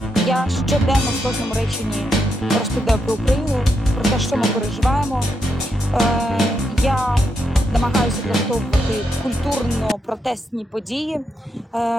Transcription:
0.16 fingered electric bass F3, snare, closed hi-hat
0.35 closed hi-hat
0.46 fingered electric bass F2
0.55 fingered electric bass G1, high tom
0.69 snare
0.75 fingered electric bass A1
0.81 floor tom
0.95 fingered electric bass A1, kick, crash
1.15 snare, closed hi-hat
1.24 fingered electric bass A1
1.34 closed hi-hat
1.53 fingered electric bass G1, closed hi-hat
1.73 closed hi-hat
1.83 fingered electric bass A1
1.92 closed hi-hat
2.12 fingered electric bass G1, snare, closed hi-hat
2.31 closed hi-hat
2.41 fingered electric bass A2
2.50 snare, closed hi-hat
2.70 fingered electric bass C2, snare, closed hi-hat
2.89 fingered electric bass A1, kick, closed hi-hat
3.08 closed hi-hat
3.18 fingered electric bass A1
3.27 kick, closed hi-hat
3.47 fingered electric bass G1, closed hi-hat
3.66 kick, closed hi-hat
3.76 fingered electric bass A1
3.86 kick, closed hi-hat
4.04 fingered electric bass G1, snare, closed hi-hat
4.24 closed hi-hat
4.34 fingered electric bass A2
4.43 snare, closed hi-hat
4.63 fingered electric bass A1, closed hi-hat
4.82 fingered electric bass G1, kick, closed hi-hat
5.03 closed hi-hat
5.13 fingered electric bass G1
5.22 snare, closed hi-hat
5.42 fingered electric bass F1, snare, closed hi-hat
5.60 closed hi-hat
5.71 fingered electric bass G1
5.80 closed hi-hat
6.00 fingered electric bass F1, snare, closed hi-hat
6.20 closed hi-hat
6.30 fingered electric bass G2
6.39 snare, closed hi-hat
6.58 fingered electric bass C2, closed hi-hat
6.78 fingered electric bass G1, kick, closed hi-hat
6.97 closed hi-hat
7.07 fingered electric bass G1
7.17 kick, closed hi-hat
7.36 fingered electric bass F1, closed hi-hat
7.56 kick, closed hi-hat
7.67 fingered electric bass G1
7.76 kick, snare, closed hi-hat
7.94 fingered electric bass F1, snare, closed hi-hat
8.14 snare, closed hi-hat
8.25 fingered electric bass G2
8.34 snare, closed hi-hat
8.53 fingered electric bass C2, closed hi-hat
8.73 fingered electric bass F1, kick, crash
8.92 closed hi-hat
9.03 fingered electric bass F1
9.12 closed hi-hat
9.32 fingered electric bass E1, closed hi-hat
9.52 snare, closed hi-hat
9.62 fingered electric bass F1
9.71 closed hi-hat

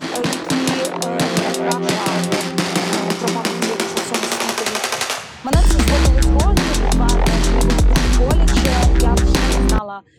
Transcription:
0.00 wobble bass F1, synth drone F3 C4 G4
0.16 closed hi-hat
0.24 snare
0.33 closed hi-hat
0.50 wobble bass F1, snare, closed hi-hat
0.67 snare, closed hi-hat
0.85 closed hi-hat
1.02 wobble bass F2, closed hi-hat
1.20 snare, closed hi-hat
1.37 snare, closed hi-hat
1.54 closed hi-hat
1.71 closed hi-hat
1.89 snare, closed hi-hat
2.06 snare, closed hi-hat
2.24 closed hi-hat
2.32 snare
2.41 closed hi-hat
2.58 snare, closed hi-hat
2.76 wobble bass F1, synth drone A#3, snare, closed hi-hat
2.93 snare, closed hi-hat, shaker
3.10 snare, closed hi-hat
3.19 shaker
3.28 wobble bass F1, snare, closed hi-hat, shaker
3.45 snare, closed hi-hat
3.62 snare, closed hi-hat, shaker
3.80 wobble bass F1, snare, closed hi-hat
3.88 shaker
3.97 snare, closed hi-hat, shaker
4.14 snare, closed hi-hat
4.23 snare
4.32 snare, closed hi-hat, shaker
4.40 snare
4.49 snare, closed hi-hat
4.58 snare, shaker
4.66 wobble bass C2, snare, closed hi-hat, shaker
4.75 snare
4.84 wobble bass C2, snare, closed hi-hat
4.92 snare, shaker
5.01 wobble bass C2, snare, closed hi-hat, shaker
5.10 snare
5.53 wobble bass F1, synth drone F3 C4 G4, kick, closed hi-hat, crash
5.70 wobble bass C2, closed hi-hat, shaker
5.79 snare
5.88 snare, closed hi-hat
6.05 kick, closed hi-hat, shaker
6.22 closed hi-hat
6.40 kick, closed hi-hat, shaker
6.57 wobble bass F1, snare, closed hi-hat
6.74 closed hi-hat, shaker
6.92 closed hi-hat
7.09 closed hi-hat, shaker
7.26 snare, closed hi-hat
7.35 snare
7.44 closed hi-hat, shaker
7.61 closed hi-hat
7.70 snare
7.79 kick, closed hi-hat, shaker
7.96 wobble bass G1, snare, closed hi-hat
8.05 kick
8.13 closed hi-hat, shaker
8.31 wobble bass F1, kick, closed hi-hat
8.48 wobble bass C2, closed hi-hat, shaker
8.57 snare
8.65 snare, closed hi-hat
8.83 kick, closed hi-hat, shaker
9.00 closed hi-hat
9.17 kick, closed hi-hat, shaker
9.35 wobble bass G1, snare, closed hi-hat
9.52 closed hi-hat, shaker
9.69 closed hi-hat

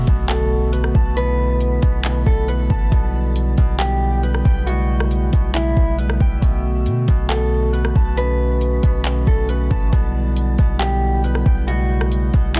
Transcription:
Already playing: pipe organ D3 A3 B3 F#4, impact
0.07 808-style bass B1, harp B2, kick, closed hi-hat
0.29 harp B2, clean electric guitar A4, clap, closed hi-hat
0.72 harp B4, closed hi-hat
0.84 cross-stick
0.95 808-style bass B1, harp A5, kick
1.16 harp B2, pipe organ E4, clean electric guitar B4, closed hi-hat
1.61 closed hi-hat
1.82 808-style bass B1, harp B2, kick, closed hi-hat
2.04 harp B2, clap, closed hi-hat
2.26 808-style bass B1, clean electric guitar A4, kick
2.48 harp B4, closed hi-hat
2.70 808-style bass A1, harp A5, kick
2.92 808-style bass B1, harp B2, pipe organ G3, kick, closed hi-hat
3.36 closed hi-hat
3.58 808-style bass B1, harp B2, kick, closed hi-hat
3.79 harp B2, clean electric guitar G4, clap, closed hi-hat
4.23 harp B4, closed hi-hat
4.34 cross-stick
4.45 808-style bass B1, harp G5, kick
4.67 harp B2, pipe organ C#3 A3 E4, clean electric guitar F#4, closed hi-hat
5.00 cross-stick
5.11 closed hi-hat
5.33 808-style bass B1, harp B2, kick, closed hi-hat
5.54 harp B2, clean electric guitar E4, clap, closed hi-hat
5.77 808-style bass B1, kick
5.98 harp B4, closed hi-hat
6.10 cross-stick
6.20 808-style bass B1, harp G5, kick
6.42 808-style bass B1, harp B2, pipe organ D3 B3 F#4, kick, closed hi-hat
6.86 808-style bass B2, closed hi-hat
7.08 808-style bass B1, harp B2, kick, closed hi-hat
7.29 harp B2, clean electric guitar A4, clap, closed hi-hat
7.73 harp B4, closed hi-hat
7.85 cross-stick
7.96 808-style bass B1, harp A5, kick
8.17 harp B2, pipe organ C#4, clean electric guitar B4, closed hi-hat
8.61 closed hi-hat
8.83 808-style bass B1, harp B2, kick, closed hi-hat
9.05 harp B2, clap, closed hi-hat
9.27 808-style bass B1, clean electric guitar A4, kick
9.49 harp B4, closed hi-hat
9.71 808-style bass A1, harp A5, kick
9.93 808-style bass B1, harp B2, pipe organ G3 B3 E4, kick, closed hi-hat
10.37 closed hi-hat
10.58 808-style bass B1, harp B2, kick, closed hi-hat
10.79 harp B2, clean electric guitar G4, clap, closed hi-hat
11.24 harp B4, closed hi-hat
11.35 cross-stick
11.46 808-style bass B1, harp G5, kick
11.67 harp B2, pipe organ C#3 A3 E4, clean electric guitar F#4, closed hi-hat
12.01 cross-stick
12.12 closed hi-hat
12.34 808-style bass B1, harp B2, kick, closed hi-hat
12.55 harp B2, clean electric guitar E4, clap, closed hi-hat

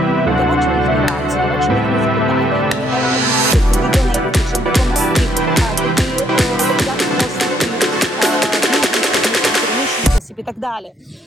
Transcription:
Already playing: grand piano C3 G3 D4 E4 B4, supersaw synth C4 E4 G4 B4 E5, soft synth lead E5
0.25 grand piano D2 F#3 A3 C4, ambient pad A3, supersaw synth D4 F#4 A4 C5 F#5, soft synth lead F#5
0.29 grand piano E4
0.57 soft synth lead F#5
0.88 soft synth lead E5
1.08 finger snap
1.19 soft synth lead E5
1.39 soft synth lead F#5
1.59 soft synth lead F#5
1.67 grand piano A2 G3 C4 E4 B4, ambient pad C3 G4 B4, supersaw synth C4 G4 A4 B4 E5
1.90 soft synth lead E5
2.21 soft synth lead E5
2.51 soft synth lead D5
2.71 finger snap, reverse cymbal
2.82 soft synth lead E5
3.02 soft synth lead F#5
3.23 soft synth lead A5
3.51 grand piano G3 B3 D4, synth arpeggio sound D4, supersaw synth E4, kick, snare, closed hi-hat, riser
3.55 grand piano F#4
3.73 synth arpeggio sound F#4, closed hi-hat
3.84 supersaw synth E4 G4 B4 D5 G5, synth arpeggio sound F#4
3.94 kick, snare, closed hi-hat
4.04 synth arpeggio sound G4
4.14 supersaw synth E4 G4 B4 D5 F#5, synth arpeggio sound D5, closed hi-hat
4.25 synth arpeggio sound G4
4.35 synth arpeggio sound D4, supersaw synth E4 G4 B4 D5 F#5, kick, snare, closed hi-hat
4.55 synth arpeggio sound F#4, closed hi-hat
4.65 supersaw synth E4 G4 B4 D5 F#5, synth arpeggio sound F#4
4.74 grand piano G3 B3 D4 F#4, kick, snare, closed hi-hat
4.86 supersaw synth E4 G4 B4 D5 A5, synth arpeggio sound G4
4.96 synth arpeggio sound D5, open hi-hat
5.06 synth arpeggio sound G4
5.14 grand piano G3 B3 D4, synth arpeggio sound E4, kick, snare, closed hi-hat
5.18 grand piano E4
5.37 synth arpeggio sound B4, closed hi-hat
5.47 supersaw synth E4 G4 B4 C5 A5, synth arpeggio sound B4
5.57 kick, snare, closed hi-hat
5.67 synth arpeggio sound C5
5.77 supersaw synth E4 G4 B4 C5 G5, synth arpeggio sound G5, closed hi-hat
5.88 synth arpeggio sound C5
5.98 synth arpeggio sound E4, supersaw synth E4 G4 B4 C5 G5, kick, snare, closed hi-hat
6.18 synth arpeggio sound B4, closed hi-hat
6.29 supersaw synth E4 G4 B4 C5 G5, synth arpeggio sound B4
6.38 grand piano G3 B3 D4 E4, kick, snare, closed hi-hat
6.49 supersaw synth E4 G4 B4 C5 B5, synth arpeggio sound C5
6.59 synth arpeggio sound G5, open hi-hat
6.70 synth arpeggio sound C5
6.78 grand piano F#3 A3 C4, ambient pad A3, synth arpeggio sound D4, kick, snare, closed hi-hat
6.82 grand piano E4
7.00 synth arpeggio sound A4, snare, closed hi-hat
7.10 supersaw synth D4 F#4 A4 C5 A5, synth arpeggio sound A4
7.20 kick, snare, closed hi-hat
7.31 synth arpeggio sound C5
7.41 supersaw synth D4 F#4 A4 C5 F#5, synth arpeggio sound F#5, snare, closed hi-hat
7.51 synth arpeggio sound C5
7.59 grand piano F#3 A3 C4, synth arpeggio sound D4, supersaw synth D4 F#4 A4 C5 F#5, kick, snare, closed hi-hat
7.63 grand piano E4
7.82 synth arpeggio sound A4, snare, closed hi-hat
7.92 supersaw synth D4 F#4 A4 C5 A5, synth arpeggio sound A4
8.02 kick, snare, closed hi-hat
8.12 synth arpeggio sound C5
8.22 supersaw synth D4 F#4 A4 C5 F#5, synth arpeggio sound F#5, snare, open hi-hat
8.33 synth arpeggio sound C5
8.41 grand piano F#3 A3 C4 E4, synth arpeggio sound D4, supersaw synth D4 F#4 A4 F#5, kick, snare, closed hi-hat
8.53 snare
8.63 synth arpeggio sound A4, snare, closed hi-hat
8.74 supersaw synth D4 F#4 A4 C5 A5, synth arpeggio sound A4, snare
8.82 grand piano F#3 A3 C4 E4, synth arpeggio sound D4, supersaw synth D4 F#4 C5 F#5, kick, snare, closed hi-hat
8.94 snare
9.04 synth arpeggio sound A4, snare, closed hi-hat
9.14 supersaw synth D4 F#4 A4 C5 A5, synth arpeggio sound A4, snare
9.23 grand piano F#3 A3 C4 E4, synth arpeggio sound D4, supersaw synth D4 F#4 A4 C5 F#5, kick, snare, closed hi-hat
9.35 snare
9.43 grand piano F#3 A3 C4, synth arpeggio sound D4, supersaw synth D4 F#4 A4 C5 F#5, snare, closed hi-hat
9.47 grand piano E4
9.55 snare
10.06 808-style bass E1, synth arpeggio sound D4, supersaw synth E4 G4 B4 D5 F#5, soft synth lead D5, digital synth lead F#5, kick, closed hi-hat, crash, impact

